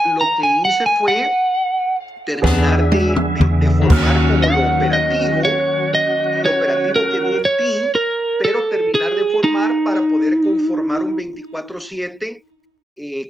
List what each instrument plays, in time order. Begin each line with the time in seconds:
0.00 lead electric guitar G#5
0.21 lead electric guitar A#5
0.43 lead electric guitar G#5
0.65 lead electric guitar F#5
0.86 lead electric guitar G#5
1.08 lead electric guitar F#5
2.42 fingered electric bass E2, clean electric guitar E3 B3 D4 G#4, tonewheel organ D4 G#4 E5, upright piano G#4 B4 D5 F#5, kick, snare
2.92 high tom
3.16 mid tom
3.40 fingered electric bass E2, mid tom
3.82 clean electric guitar D#3
3.87 fingered electric bass D#2, upright piano A#3 F#4 C#5, tonewheel organ C#4 F#4 F#5, kick, crash
3.91 clean electric guitar F#3, upright piano F6
3.97 clean electric guitar C#4
4.44 lead electric guitar F#5
4.93 lead electric guitar D#5
5.45 lead electric guitar C#5
5.95 lead electric guitar D#5
6.45 lead electric guitar C#5
6.96 lead electric guitar A#4
7.45 lead electric guitar C#5
7.95 lead electric guitar A#4
8.45 lead electric guitar A4
8.95 lead electric guitar G#4
9.44 lead electric guitar D#4